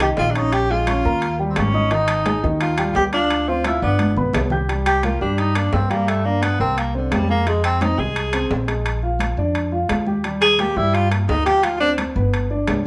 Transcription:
Already playing: C2
0.00 D#3 D#4 G4 D#5, high conga, high timbale
0.17 A#1 F4, high conga, low timbale
0.31 D4
0.35 C#4 D#4 C#5 C#6, high conga, high timbale
0.52 G4, high conga, high timbale
0.70 G#3 F4 G#4 G#5, high conga
0.87 C#4 C#5 C#6, high conga, high timbale, low timbale
1.05 D#2 A#3 A#4 A#5, high conga
1.22 high conga, high timbale
1.39 G3 G4 G5, high conga
1.50 C4
1.56 G#1 C#4, high conga, high timbale, low timbale
1.74 D#4 D#5 D#6, high conga
1.91 D#3 D#4 D#5, high timbale
2.08 high conga, high timbale
2.26 G#3 G#4 G#5, high conga, high timbale, low timbale
2.43 D#2 D#3 D#4 D#5, high conga
2.61 F4, high conga, high timbale
2.78 G3 G4 G5, high conga, high timbale
2.95 D2 G4, high conga, low timbale
3.13 D4 F4 F5 F6, high conga, high timbale
3.30 high conga, high timbale
3.48 C4 F4 C5 C6, high conga
3.64 E4 F4 F5 F6, high conga, high timbale, low timbale
3.82 G1 B3 D4 D5 D6, high conga
3.99 high conga, high timbale
4.17 B1 B3 B4 B5, low conga
4.33 C2, low conga, high timbale, low timbale
4.50 G4 G5 G6, low conga
4.69 G3 G4, high conga, high timbale
4.86 G4, high conga, high timbale
5.03 A#3 F4 A#4, high conga, high timbale, low timbale
5.20 G2 G3 D4 G4, high conga
5.38 D#4, high conga, high timbale
5.55 A#3 D4 A#4, high conga, high timbale
5.73 G2 C4, high conga, low timbale
5.90 G3 A#3 G4, high conga, high timbale
6.07 A3, high conga, high timbale
6.25 A#3 D4 D5, high conga
6.42 B3, high conga, high timbale, low timbale
6.60 C2 A#3 C4 A#4, high conga
6.77 A#3, high conga, high timbale
6.94 D3 C4 C5, high conga
7.11 F2 G3, high conga, high timbale, low timbale
7.29 A#3 G#4 G#5, high conga
7.47 G#3 G#4, high timbale
7.64 C4, high conga, high timbale
7.81 C4 D#4 C5, high conga, high timbale, low timbale
7.99 C2 G#3 G#4, high conga
8.16 high conga, high timbale
8.33 C4 C5, high conga, high timbale
8.50 A#1, high conga, low timbale
8.67 G#3 G#4, high conga, high timbale
8.85 high conga, high timbale
9.03 F4 F5, high conga
9.19 high conga, high timbale, low timbale
9.37 F2 D4 D5, high conga
9.54 high conga, high timbale
9.72 F4 F5, high conga
9.89 D#2, high conga, high timbale, low timbale
10.07 G4 G5, high conga
10.24 G3 G4, high conga, high timbale
10.42 G#4, high conga, high timbale
10.59 A#3 G4 A#4, high conga, high timbale, low timbale
10.76 G2 G3 E4 G4, high conga
10.94 F4, high conga, high timbale
11.10 A#3 A#4, high conga, high timbale
11.28 D2 D#4, high conga, low timbale
11.45 F3 F4 G4, high conga, high timbale
11.63 F4, high conga, high timbale
11.80 C4 D4 C5, high conga
11.98 high conga, high timbale, low timbale
12.16 G1 B3 B4, high conga
12.34 high conga, high timbale
12.50 D4 D5, high conga
12.67 C2, high conga, high timbale, low timbale

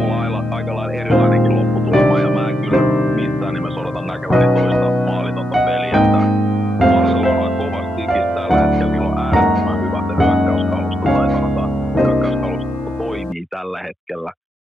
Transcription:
Already playing: A#2 D#3 G#3 C4 F4 D#5 G5
1.10 A#2 D#3 G#3 C4 F4 C5 F5
1.91 C3 D#3 G3 C4 D4 G4 D5
2.71 C3 D#3 G3 C4 D4 G4 C5
4.30 B2 F#3 B3 C#4 D#4 B4 D#5
4.72 B4 D#5
5.54 D#5 F#5
5.92 G#2 G#3 A#3 C4 D#4 D#5 G5
6.79 F2 G3 A3 C4 F4 C5 F5
7.23 C5 E5
8.08 D5 F5
8.49 D2 F#3 A3 D4 E4 D5 F#5
9.32 F#2 G#3 A#3 C#4 D#4 F#5 A#5
10.18 F#2 G#3 A#3 C#4 D#4 D#5 F#5
11.04 C#2 G#3 B3 C#4 D#4 C#5 F5
11.94 C2 A#3 C4 D4 G4 D#5
11.99 C5

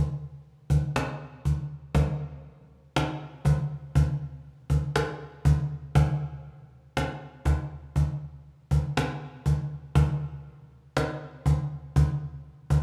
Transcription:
0.70 cajon bass
0.96 cajon slap
1.45 cajon bass
1.95 cajon bass
2.96 cajon slap
3.45 cajon bass
3.95 cajon bass
4.70 cajon bass
4.96 cajon slap
5.45 cajon bass
5.95 cajon bass
6.97 cajon slap
7.45 cajon bass
7.96 cajon bass
8.71 cajon bass
8.97 cajon slap
9.46 cajon bass
9.95 cajon bass
10.97 cajon slap
11.46 cajon bass
11.96 cajon bass
12.70 cajon bass

